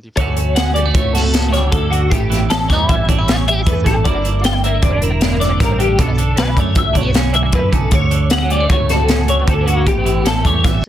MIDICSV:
0, 0, Header, 1, 5, 480
1, 0, Start_track
1, 0, Key_signature, 2, "major"
1, 0, Tempo, 387847
1, 217, Time_signature, 5, 2, 24, 8
1, 13416, End_track
2, 0, Start_track
2, 0, Title_t, "Clean electric guitar"
2, 0, Program_c, 0, 27
2, 210, Note_on_c, 0, 73, 80
2, 684, Note_on_c, 0, 78, 72
2, 693, Note_off_c, 0, 73, 0
2, 911, Note_off_c, 0, 78, 0
2, 915, Note_on_c, 0, 74, 70
2, 1158, Note_off_c, 0, 74, 0
2, 1163, Note_on_c, 0, 73, 70
2, 1399, Note_off_c, 0, 73, 0
2, 1399, Note_on_c, 0, 69, 69
2, 1884, Note_off_c, 0, 69, 0
2, 1889, Note_on_c, 0, 73, 64
2, 2120, Note_off_c, 0, 73, 0
2, 2125, Note_on_c, 0, 69, 71
2, 2356, Note_on_c, 0, 66, 64
2, 2370, Note_off_c, 0, 69, 0
2, 2600, Note_off_c, 0, 66, 0
2, 2600, Note_on_c, 0, 67, 80
2, 3088, Note_off_c, 0, 67, 0
2, 3094, Note_on_c, 0, 69, 81
2, 3324, Note_off_c, 0, 69, 0
2, 3324, Note_on_c, 0, 73, 75
2, 3569, Note_off_c, 0, 73, 0
2, 3574, Note_on_c, 0, 76, 66
2, 3820, Note_off_c, 0, 76, 0
2, 3820, Note_on_c, 0, 73, 68
2, 4297, Note_off_c, 0, 73, 0
2, 4307, Note_on_c, 0, 76, 72
2, 4538, Note_on_c, 0, 71, 70
2, 4540, Note_off_c, 0, 76, 0
2, 4772, Note_off_c, 0, 71, 0
2, 4777, Note_on_c, 0, 69, 65
2, 5005, Note_on_c, 0, 74, 83
2, 5015, Note_off_c, 0, 69, 0
2, 5489, Note_off_c, 0, 74, 0
2, 5506, Note_on_c, 0, 79, 84
2, 5736, Note_off_c, 0, 79, 0
2, 5741, Note_on_c, 0, 76, 71
2, 5977, Note_off_c, 0, 76, 0
2, 5980, Note_on_c, 0, 74, 68
2, 6214, Note_off_c, 0, 74, 0
2, 6214, Note_on_c, 0, 70, 72
2, 6686, Note_on_c, 0, 74, 72
2, 6693, Note_off_c, 0, 70, 0
2, 6929, Note_off_c, 0, 74, 0
2, 6938, Note_on_c, 0, 70, 67
2, 7173, Note_off_c, 0, 70, 0
2, 7178, Note_on_c, 0, 67, 63
2, 7410, Note_off_c, 0, 67, 0
2, 7410, Note_on_c, 0, 69, 85
2, 7890, Note_off_c, 0, 69, 0
2, 7899, Note_on_c, 0, 71, 78
2, 8145, Note_off_c, 0, 71, 0
2, 8145, Note_on_c, 0, 73, 72
2, 8377, Note_off_c, 0, 73, 0
2, 8384, Note_on_c, 0, 76, 63
2, 8617, Note_off_c, 0, 76, 0
2, 8617, Note_on_c, 0, 73, 67
2, 9089, Note_off_c, 0, 73, 0
2, 9094, Note_on_c, 0, 76, 59
2, 9331, Note_off_c, 0, 76, 0
2, 9335, Note_on_c, 0, 71, 66
2, 9569, Note_off_c, 0, 71, 0
2, 9569, Note_on_c, 0, 69, 70
2, 9817, Note_off_c, 0, 69, 0
2, 9817, Note_on_c, 0, 73, 75
2, 10294, Note_off_c, 0, 73, 0
2, 10296, Note_on_c, 0, 78, 78
2, 10533, Note_off_c, 0, 78, 0
2, 10541, Note_on_c, 0, 74, 72
2, 10770, Note_off_c, 0, 74, 0
2, 10775, Note_on_c, 0, 73, 57
2, 11013, Note_off_c, 0, 73, 0
2, 11016, Note_on_c, 0, 69, 67
2, 11493, Note_off_c, 0, 69, 0
2, 11496, Note_on_c, 0, 73, 64
2, 11734, Note_off_c, 0, 73, 0
2, 11738, Note_on_c, 0, 69, 64
2, 11967, Note_off_c, 0, 69, 0
2, 11972, Note_on_c, 0, 66, 62
2, 12210, Note_off_c, 0, 66, 0
2, 12215, Note_on_c, 0, 67, 80
2, 12694, Note_off_c, 0, 67, 0
2, 12705, Note_on_c, 0, 69, 76
2, 12942, Note_off_c, 0, 69, 0
2, 12942, Note_on_c, 0, 73, 74
2, 13166, Note_off_c, 0, 73, 0
2, 13166, Note_on_c, 0, 76, 62
2, 13399, Note_off_c, 0, 76, 0
2, 13416, End_track
3, 0, Start_track
3, 0, Title_t, "Clean electric guitar"
3, 0, Program_c, 1, 27
3, 241, Note_on_c, 1, 50, 54
3, 247, Note_on_c, 1, 57, 53
3, 256, Note_on_c, 1, 61, 53
3, 261, Note_on_c, 1, 66, 60
3, 469, Note_off_c, 1, 50, 0
3, 689, Note_off_c, 1, 61, 0
3, 694, Note_on_c, 1, 61, 50
3, 937, Note_off_c, 1, 57, 0
3, 942, Note_on_c, 1, 55, 44
3, 1058, Note_off_c, 1, 55, 0
3, 1058, Note_on_c, 1, 57, 41
3, 1167, Note_on_c, 1, 45, 61
3, 1406, Note_off_c, 1, 66, 0
3, 1421, Note_on_c, 1, 66, 54
3, 1650, Note_off_c, 1, 61, 0
3, 1665, Note_on_c, 1, 61, 52
3, 1891, Note_off_c, 1, 45, 0
3, 1894, Note_on_c, 1, 50, 54
3, 2144, Note_on_c, 1, 38, 68
3, 2364, Note_off_c, 1, 50, 0
3, 2379, Note_on_c, 1, 50, 58
3, 2590, Note_off_c, 1, 66, 0
3, 2591, Note_off_c, 1, 61, 0
3, 2617, Note_off_c, 1, 50, 0
3, 2617, Note_off_c, 1, 57, 0
3, 2620, Note_off_c, 1, 38, 0
3, 2627, Note_on_c, 1, 45, 62
3, 2846, Note_on_c, 1, 52, 59
3, 3105, Note_on_c, 1, 61, 53
3, 3340, Note_on_c, 1, 55, 49
3, 3581, Note_off_c, 1, 45, 0
3, 3583, Note_on_c, 1, 40, 57
3, 3828, Note_on_c, 1, 62, 55
3, 3943, Note_off_c, 1, 62, 0
3, 3943, Note_on_c, 1, 64, 41
3, 4046, Note_off_c, 1, 61, 0
3, 4061, Note_on_c, 1, 61, 57
3, 4310, Note_off_c, 1, 52, 0
3, 4315, Note_on_c, 1, 52, 63
3, 4528, Note_on_c, 1, 45, 67
3, 4538, Note_off_c, 1, 40, 0
3, 4753, Note_off_c, 1, 52, 0
3, 4758, Note_on_c, 1, 52, 59
3, 4988, Note_off_c, 1, 61, 0
3, 5010, Note_off_c, 1, 45, 0
3, 5016, Note_off_c, 1, 52, 0
3, 5016, Note_off_c, 1, 55, 0
3, 5016, Note_on_c, 1, 43, 64
3, 5018, Note_off_c, 1, 64, 0
3, 5021, Note_on_c, 1, 50, 58
3, 5031, Note_on_c, 1, 58, 55
3, 5038, Note_on_c, 1, 62, 51
3, 5048, Note_on_c, 1, 64, 59
3, 5240, Note_off_c, 1, 50, 0
3, 5255, Note_on_c, 1, 50, 61
3, 5501, Note_off_c, 1, 62, 0
3, 5506, Note_on_c, 1, 62, 48
3, 5728, Note_off_c, 1, 58, 0
3, 5743, Note_on_c, 1, 58, 54
3, 5951, Note_off_c, 1, 50, 0
3, 5966, Note_on_c, 1, 50, 65
3, 6225, Note_off_c, 1, 64, 0
3, 6230, Note_on_c, 1, 64, 50
3, 6471, Note_off_c, 1, 62, 0
3, 6476, Note_on_c, 1, 62, 54
3, 6680, Note_off_c, 1, 50, 0
3, 6695, Note_on_c, 1, 50, 57
3, 6932, Note_off_c, 1, 43, 0
3, 6954, Note_on_c, 1, 43, 68
3, 7156, Note_off_c, 1, 50, 0
3, 7170, Note_on_c, 1, 50, 60
3, 7387, Note_off_c, 1, 58, 0
3, 7391, Note_off_c, 1, 64, 0
3, 7393, Note_off_c, 1, 43, 0
3, 7407, Note_on_c, 1, 47, 61
3, 7636, Note_off_c, 1, 50, 0
3, 7649, Note_off_c, 1, 47, 0
3, 7650, Note_on_c, 1, 50, 58
3, 7870, Note_off_c, 1, 62, 0
3, 7874, Note_on_c, 1, 61, 47
3, 8126, Note_on_c, 1, 57, 44
3, 8353, Note_on_c, 1, 42, 56
3, 8581, Note_on_c, 1, 62, 53
3, 8702, Note_off_c, 1, 62, 0
3, 8702, Note_on_c, 1, 64, 47
3, 8842, Note_off_c, 1, 61, 0
3, 8847, Note_on_c, 1, 61, 53
3, 9058, Note_off_c, 1, 50, 0
3, 9073, Note_on_c, 1, 50, 60
3, 9321, Note_on_c, 1, 47, 54
3, 9551, Note_off_c, 1, 47, 0
3, 9556, Note_on_c, 1, 49, 61
3, 9772, Note_off_c, 1, 42, 0
3, 9791, Note_on_c, 1, 38, 61
3, 9796, Note_off_c, 1, 64, 0
3, 9802, Note_off_c, 1, 49, 0
3, 9828, Note_off_c, 1, 61, 0
3, 10022, Note_off_c, 1, 50, 0
3, 10037, Note_on_c, 1, 50, 51
3, 10293, Note_on_c, 1, 61, 49
3, 10517, Note_off_c, 1, 57, 0
3, 10522, Note_on_c, 1, 55, 50
3, 10648, Note_off_c, 1, 55, 0
3, 10648, Note_on_c, 1, 57, 43
3, 10762, Note_on_c, 1, 45, 56
3, 11019, Note_on_c, 1, 66, 51
3, 11239, Note_off_c, 1, 61, 0
3, 11254, Note_on_c, 1, 61, 52
3, 11472, Note_off_c, 1, 50, 0
3, 11486, Note_off_c, 1, 45, 0
3, 11487, Note_on_c, 1, 50, 54
3, 11708, Note_off_c, 1, 38, 0
3, 11723, Note_on_c, 1, 38, 67
3, 11939, Note_off_c, 1, 50, 0
3, 11954, Note_on_c, 1, 50, 57
3, 12185, Note_off_c, 1, 61, 0
3, 12187, Note_off_c, 1, 66, 0
3, 12203, Note_off_c, 1, 50, 0
3, 12205, Note_on_c, 1, 45, 63
3, 12208, Note_off_c, 1, 38, 0
3, 12211, Note_off_c, 1, 57, 0
3, 12442, Note_on_c, 1, 52, 57
3, 12686, Note_on_c, 1, 61, 44
3, 12942, Note_on_c, 1, 55, 51
3, 13167, Note_on_c, 1, 40, 60
3, 13171, Note_off_c, 1, 45, 0
3, 13416, Note_off_c, 1, 40, 0
3, 13416, Note_off_c, 1, 52, 0
3, 13416, Note_off_c, 1, 55, 0
3, 13416, Note_off_c, 1, 61, 0
3, 13416, End_track
4, 0, Start_track
4, 0, Title_t, "Picked electric bass"
4, 0, Program_c, 2, 34
4, 215, Note_on_c, 2, 38, 96
4, 1126, Note_off_c, 2, 38, 0
4, 1167, Note_on_c, 2, 37, 73
4, 2082, Note_off_c, 2, 37, 0
4, 2128, Note_on_c, 2, 38, 79
4, 2583, Note_off_c, 2, 38, 0
4, 2614, Note_on_c, 2, 33, 100
4, 3066, Note_off_c, 2, 33, 0
4, 3097, Note_on_c, 2, 33, 83
4, 3322, Note_off_c, 2, 33, 0
4, 3341, Note_on_c, 2, 40, 86
4, 3564, Note_off_c, 2, 40, 0
4, 3575, Note_on_c, 2, 33, 82
4, 3800, Note_off_c, 2, 33, 0
4, 3818, Note_on_c, 2, 33, 76
4, 4492, Note_off_c, 2, 33, 0
4, 4533, Note_on_c, 2, 40, 81
4, 4759, Note_off_c, 2, 40, 0
4, 4776, Note_on_c, 2, 33, 77
4, 5000, Note_off_c, 2, 33, 0
4, 5016, Note_on_c, 2, 31, 101
4, 5924, Note_off_c, 2, 31, 0
4, 5969, Note_on_c, 2, 28, 83
4, 6880, Note_off_c, 2, 28, 0
4, 6931, Note_on_c, 2, 33, 84
4, 7382, Note_off_c, 2, 33, 0
4, 7410, Note_on_c, 2, 35, 97
4, 7861, Note_off_c, 2, 35, 0
4, 7882, Note_on_c, 2, 35, 84
4, 8111, Note_off_c, 2, 35, 0
4, 8130, Note_on_c, 2, 42, 85
4, 8355, Note_off_c, 2, 42, 0
4, 8363, Note_on_c, 2, 35, 75
4, 8592, Note_off_c, 2, 35, 0
4, 8605, Note_on_c, 2, 35, 73
4, 9283, Note_off_c, 2, 35, 0
4, 9313, Note_on_c, 2, 42, 77
4, 9546, Note_off_c, 2, 42, 0
4, 9558, Note_on_c, 2, 35, 72
4, 9789, Note_off_c, 2, 35, 0
4, 9799, Note_on_c, 2, 38, 84
4, 10715, Note_off_c, 2, 38, 0
4, 10763, Note_on_c, 2, 37, 78
4, 11678, Note_off_c, 2, 37, 0
4, 11725, Note_on_c, 2, 38, 81
4, 12180, Note_off_c, 2, 38, 0
4, 12211, Note_on_c, 2, 33, 98
4, 12663, Note_off_c, 2, 33, 0
4, 12684, Note_on_c, 2, 33, 77
4, 12914, Note_off_c, 2, 33, 0
4, 12928, Note_on_c, 2, 40, 91
4, 13156, Note_off_c, 2, 40, 0
4, 13170, Note_on_c, 2, 33, 83
4, 13398, Note_off_c, 2, 33, 0
4, 13416, End_track
5, 0, Start_track
5, 0, Title_t, "Drums"
5, 210, Note_on_c, 9, 42, 79
5, 213, Note_on_c, 9, 36, 100
5, 333, Note_off_c, 9, 42, 0
5, 337, Note_off_c, 9, 36, 0
5, 454, Note_on_c, 9, 42, 59
5, 577, Note_off_c, 9, 42, 0
5, 695, Note_on_c, 9, 42, 81
5, 708, Note_on_c, 9, 38, 109
5, 819, Note_off_c, 9, 42, 0
5, 832, Note_off_c, 9, 38, 0
5, 937, Note_on_c, 9, 42, 52
5, 1061, Note_off_c, 9, 42, 0
5, 1172, Note_on_c, 9, 36, 100
5, 1174, Note_on_c, 9, 42, 80
5, 1296, Note_off_c, 9, 36, 0
5, 1298, Note_off_c, 9, 42, 0
5, 1420, Note_on_c, 9, 42, 57
5, 1434, Note_on_c, 9, 38, 33
5, 1544, Note_off_c, 9, 42, 0
5, 1558, Note_off_c, 9, 38, 0
5, 1654, Note_on_c, 9, 42, 83
5, 1668, Note_on_c, 9, 38, 107
5, 1778, Note_off_c, 9, 42, 0
5, 1792, Note_off_c, 9, 38, 0
5, 1900, Note_on_c, 9, 42, 55
5, 1914, Note_on_c, 9, 38, 30
5, 2024, Note_off_c, 9, 42, 0
5, 2037, Note_off_c, 9, 38, 0
5, 2133, Note_on_c, 9, 36, 95
5, 2133, Note_on_c, 9, 42, 74
5, 2257, Note_off_c, 9, 36, 0
5, 2257, Note_off_c, 9, 42, 0
5, 2384, Note_on_c, 9, 42, 55
5, 2508, Note_off_c, 9, 42, 0
5, 2618, Note_on_c, 9, 36, 98
5, 2626, Note_on_c, 9, 42, 70
5, 2741, Note_off_c, 9, 36, 0
5, 2750, Note_off_c, 9, 42, 0
5, 2867, Note_on_c, 9, 42, 53
5, 2881, Note_on_c, 9, 38, 30
5, 2991, Note_off_c, 9, 42, 0
5, 3004, Note_off_c, 9, 38, 0
5, 3098, Note_on_c, 9, 42, 78
5, 3111, Note_on_c, 9, 38, 104
5, 3221, Note_off_c, 9, 42, 0
5, 3235, Note_off_c, 9, 38, 0
5, 3338, Note_on_c, 9, 36, 61
5, 3342, Note_on_c, 9, 42, 50
5, 3356, Note_on_c, 9, 38, 31
5, 3462, Note_off_c, 9, 36, 0
5, 3466, Note_off_c, 9, 42, 0
5, 3479, Note_off_c, 9, 38, 0
5, 3577, Note_on_c, 9, 42, 65
5, 3580, Note_on_c, 9, 36, 101
5, 3701, Note_off_c, 9, 42, 0
5, 3703, Note_off_c, 9, 36, 0
5, 3820, Note_on_c, 9, 36, 66
5, 3825, Note_on_c, 9, 42, 58
5, 3944, Note_off_c, 9, 36, 0
5, 3949, Note_off_c, 9, 42, 0
5, 4060, Note_on_c, 9, 42, 73
5, 4074, Note_on_c, 9, 38, 107
5, 4184, Note_off_c, 9, 42, 0
5, 4198, Note_off_c, 9, 38, 0
5, 4305, Note_on_c, 9, 42, 53
5, 4429, Note_off_c, 9, 42, 0
5, 4535, Note_on_c, 9, 42, 77
5, 4537, Note_on_c, 9, 36, 98
5, 4659, Note_off_c, 9, 42, 0
5, 4661, Note_off_c, 9, 36, 0
5, 4778, Note_on_c, 9, 36, 63
5, 4779, Note_on_c, 9, 42, 53
5, 4792, Note_on_c, 9, 38, 31
5, 4901, Note_off_c, 9, 36, 0
5, 4903, Note_off_c, 9, 42, 0
5, 4916, Note_off_c, 9, 38, 0
5, 5017, Note_on_c, 9, 42, 80
5, 5018, Note_on_c, 9, 36, 98
5, 5141, Note_off_c, 9, 36, 0
5, 5141, Note_off_c, 9, 42, 0
5, 5259, Note_on_c, 9, 42, 57
5, 5382, Note_off_c, 9, 42, 0
5, 5494, Note_on_c, 9, 42, 85
5, 5507, Note_on_c, 9, 38, 99
5, 5618, Note_off_c, 9, 42, 0
5, 5631, Note_off_c, 9, 38, 0
5, 5740, Note_on_c, 9, 42, 58
5, 5864, Note_off_c, 9, 42, 0
5, 5971, Note_on_c, 9, 42, 75
5, 5973, Note_on_c, 9, 36, 98
5, 6095, Note_off_c, 9, 42, 0
5, 6097, Note_off_c, 9, 36, 0
5, 6211, Note_on_c, 9, 42, 55
5, 6335, Note_off_c, 9, 42, 0
5, 6447, Note_on_c, 9, 42, 73
5, 6460, Note_on_c, 9, 38, 104
5, 6570, Note_off_c, 9, 42, 0
5, 6584, Note_off_c, 9, 38, 0
5, 6700, Note_on_c, 9, 42, 57
5, 6713, Note_on_c, 9, 38, 31
5, 6824, Note_off_c, 9, 42, 0
5, 6837, Note_off_c, 9, 38, 0
5, 6934, Note_on_c, 9, 36, 90
5, 6937, Note_on_c, 9, 42, 76
5, 6951, Note_on_c, 9, 38, 29
5, 7057, Note_off_c, 9, 36, 0
5, 7061, Note_off_c, 9, 42, 0
5, 7075, Note_off_c, 9, 38, 0
5, 7177, Note_on_c, 9, 42, 51
5, 7300, Note_off_c, 9, 42, 0
5, 7410, Note_on_c, 9, 36, 96
5, 7412, Note_on_c, 9, 42, 71
5, 7534, Note_off_c, 9, 36, 0
5, 7536, Note_off_c, 9, 42, 0
5, 7650, Note_on_c, 9, 42, 53
5, 7774, Note_off_c, 9, 42, 0
5, 7886, Note_on_c, 9, 42, 73
5, 7900, Note_on_c, 9, 38, 106
5, 8010, Note_off_c, 9, 42, 0
5, 8024, Note_off_c, 9, 38, 0
5, 8127, Note_on_c, 9, 36, 57
5, 8133, Note_on_c, 9, 42, 48
5, 8251, Note_off_c, 9, 36, 0
5, 8256, Note_off_c, 9, 42, 0
5, 8357, Note_on_c, 9, 42, 74
5, 8364, Note_on_c, 9, 36, 96
5, 8481, Note_off_c, 9, 42, 0
5, 8488, Note_off_c, 9, 36, 0
5, 8604, Note_on_c, 9, 36, 64
5, 8605, Note_on_c, 9, 42, 49
5, 8728, Note_off_c, 9, 36, 0
5, 8729, Note_off_c, 9, 42, 0
5, 8840, Note_on_c, 9, 42, 75
5, 8854, Note_on_c, 9, 38, 101
5, 8964, Note_off_c, 9, 42, 0
5, 8978, Note_off_c, 9, 38, 0
5, 9080, Note_on_c, 9, 42, 51
5, 9204, Note_off_c, 9, 42, 0
5, 9312, Note_on_c, 9, 42, 76
5, 9320, Note_on_c, 9, 36, 100
5, 9436, Note_off_c, 9, 42, 0
5, 9444, Note_off_c, 9, 36, 0
5, 9561, Note_on_c, 9, 36, 61
5, 9563, Note_on_c, 9, 42, 57
5, 9685, Note_off_c, 9, 36, 0
5, 9687, Note_off_c, 9, 42, 0
5, 9791, Note_on_c, 9, 42, 81
5, 9799, Note_on_c, 9, 36, 96
5, 9914, Note_off_c, 9, 42, 0
5, 9923, Note_off_c, 9, 36, 0
5, 10040, Note_on_c, 9, 42, 58
5, 10164, Note_off_c, 9, 42, 0
5, 10272, Note_on_c, 9, 42, 83
5, 10286, Note_on_c, 9, 38, 102
5, 10396, Note_off_c, 9, 42, 0
5, 10409, Note_off_c, 9, 38, 0
5, 10523, Note_on_c, 9, 42, 55
5, 10647, Note_off_c, 9, 42, 0
5, 10763, Note_on_c, 9, 42, 73
5, 10764, Note_on_c, 9, 36, 92
5, 10887, Note_off_c, 9, 42, 0
5, 10888, Note_off_c, 9, 36, 0
5, 11006, Note_on_c, 9, 42, 57
5, 11019, Note_on_c, 9, 38, 29
5, 11129, Note_off_c, 9, 42, 0
5, 11143, Note_off_c, 9, 38, 0
5, 11243, Note_on_c, 9, 42, 74
5, 11257, Note_on_c, 9, 38, 101
5, 11367, Note_off_c, 9, 42, 0
5, 11381, Note_off_c, 9, 38, 0
5, 11488, Note_on_c, 9, 42, 56
5, 11611, Note_off_c, 9, 42, 0
5, 11727, Note_on_c, 9, 36, 95
5, 11732, Note_on_c, 9, 42, 69
5, 11851, Note_off_c, 9, 36, 0
5, 11855, Note_off_c, 9, 42, 0
5, 11975, Note_on_c, 9, 42, 55
5, 12098, Note_off_c, 9, 42, 0
5, 12210, Note_on_c, 9, 36, 97
5, 12210, Note_on_c, 9, 42, 75
5, 12334, Note_off_c, 9, 36, 0
5, 12334, Note_off_c, 9, 42, 0
5, 12454, Note_on_c, 9, 42, 48
5, 12578, Note_off_c, 9, 42, 0
5, 12693, Note_on_c, 9, 42, 75
5, 12706, Note_on_c, 9, 38, 100
5, 12816, Note_off_c, 9, 42, 0
5, 12830, Note_off_c, 9, 38, 0
5, 12930, Note_on_c, 9, 36, 59
5, 12932, Note_on_c, 9, 42, 49
5, 13054, Note_off_c, 9, 36, 0
5, 13056, Note_off_c, 9, 42, 0
5, 13173, Note_on_c, 9, 36, 94
5, 13174, Note_on_c, 9, 42, 73
5, 13187, Note_on_c, 9, 38, 33
5, 13297, Note_off_c, 9, 36, 0
5, 13297, Note_off_c, 9, 42, 0
5, 13311, Note_off_c, 9, 38, 0
5, 13416, End_track
0, 0, End_of_file